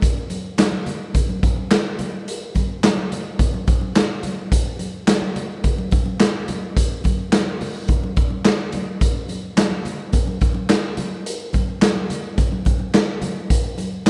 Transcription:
0.01 kick, closed hi-hat, muted conga
0.30 closed hi-hat, muted conga, high conga
0.58 snare, clap, closed hi-hat, muted conga, high conga
0.72 high conga
0.86 closed hi-hat, low conga
1.14 kick, closed hi-hat, low conga
1.29 high conga
1.43 kick, closed hi-hat
1.56 high conga
1.71 snare, clap, closed hi-hat, muted conga
1.99 closed hi-hat, high conga, low conga
2.28 closed hi-hat
2.55 kick, closed hi-hat, muted conga, high conga
2.83 snare, clap, closed hi-hat, muted conga, high conga
2.97 high conga
3.12 closed hi-hat, low conga
3.39 kick, closed hi-hat, muted conga, low conga
3.54 high conga
3.67 kick, closed hi-hat, muted conga
3.81 high conga
3.95 snare, clap, closed hi-hat, muted conga
4.23 closed hi-hat, high conga, low conga
4.52 kick, closed hi-hat
4.79 closed hi-hat, high conga
5.07 snare, clap, closed hi-hat, muted conga, high conga
5.22 high conga
5.36 closed hi-hat, low conga
5.64 kick, closed hi-hat, low conga
5.79 high conga
5.91 kick, closed hi-hat, muted conga
6.06 high conga
6.20 snare, clap, closed hi-hat, muted conga
6.48 closed hi-hat, high conga, low conga
6.77 kick, closed hi-hat
7.04 kick, closed hi-hat, muted conga, high conga
7.32 snare, clap, closed hi-hat, high conga
7.61 open hi-hat, muted conga, low conga
7.88 kick, closed hi-hat, muted conga, low conga
8.04 high conga
8.16 kick, closed hi-hat, muted conga
8.30 high conga
8.44 snare, clap, closed hi-hat
8.72 closed hi-hat, muted conga, high conga, low conga
9.01 kick, closed hi-hat, muted conga
9.29 closed hi-hat, muted conga, high conga
9.57 snare, clap, closed hi-hat, high conga
9.70 high conga
9.85 closed hi-hat, muted conga, low conga
10.13 kick, closed hi-hat, low conga
10.27 high conga
10.41 kick, closed hi-hat
10.54 high conga
10.69 snare, clap, closed hi-hat, muted conga
10.97 closed hi-hat, high conga, low conga
11.26 closed hi-hat
11.53 kick, closed hi-hat, high conga
11.82 snare, clap, closed hi-hat, high conga
11.95 high conga
12.10 closed hi-hat, muted conga, low conga
12.38 kick, closed hi-hat, muted conga, low conga
12.52 high conga
12.65 kick, closed hi-hat, muted conga
12.79 high conga
12.94 snare, clap, closed hi-hat
13.22 closed hi-hat, high conga, low conga
13.50 kick, closed hi-hat, muted conga
13.78 closed hi-hat, muted conga, high conga
14.06 closed hi-hat, high conga

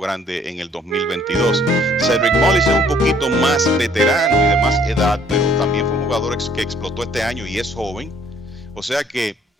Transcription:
0.91 G#4
1.14 A4
1.24 A#4
1.34 F1 F3 C4 D#4 G#4
1.67 F3 C4 D#4 G#4 C5
2.00 F3 C4 D#4 G#4 D#5
2.23 E5
2.32 C2 C3 G3 A#3 E4 G4
2.66 C3 G3 A#3 E4 G4
2.87 G4
3.00 C3 G3 A#3 E4 G4
3.12 A4
3.20 A#4
3.32 F2 F3 C4 D#4 G#4
3.65 F3 C4 D#4 G#4
3.99 F3 C4 D#4 G#4 C5
4.18 F5
4.30 C2 F3 C4 D#4 G#4
4.62 F3 C4 D#4 G#4
4.97 F3 C4 D#4 G#4
5.29 F1 F3 C4 D#4 G#4

